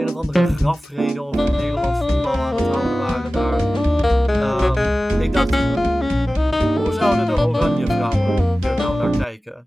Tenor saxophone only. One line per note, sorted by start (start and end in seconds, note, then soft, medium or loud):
1.38 1.50 D4 medium
1.53 1.74 D4 medium
1.77 2.02 F4 medium
2.01 2.28 D4 medium
2.26 2.54 C4 medium
2.52 2.78 A#3 medium
2.77 3.25 B3 medium
3.36 3.49 A#3 medium
3.52 3.79 A#3 medium
3.77 4.01 D4 medium
4.03 4.25 A#3 loud
4.28 4.54 G#3 medium
4.53 4.61 F#3 medium
4.62 4.68 F#3 medium
4.77 5.22 G#3 medium
5.36 5.43 C#4 loud
5.53 5.75 C#4 medium
5.77 6.03 F4 medium
6.01 6.26 C#4 loud
6.27 6.38 C4 medium
6.37 6.51 D#4 loud
6.52 6.79 D#4 medium
6.77 7.00 A4 medium
7.01 7.30 F4 loud
7.28 7.37 D#4 medium
7.38 7.44 D4 medium
7.54 7.76 D4 medium
7.90 8.16 F4 medium
8.14 8.41 C4 medium
8.39 8.53 A#3 medium
8.64 8.77 C4 medium
8.79 9.24 D4 medium